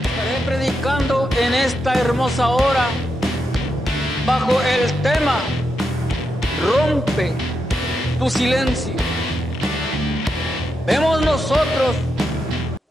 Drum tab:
HH |o---o---o---o---|o---o---o---o---|o---o---o---o---|o---o---o---o---|
SD |---oo-------o---|----o-------o---|----o-------o---|----oo------o---|
BD |o-----o-o-------|o-----o-o-------|o-----o-o-------|o-----o-o-------|

HH |o---o---o---o---|
SD |----o-------o---|
BD |o-----o-o-------|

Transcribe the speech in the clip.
Estaré predicando en esta hermosa hora bajo el tema Rompe tu silencio. Vemos nosotros,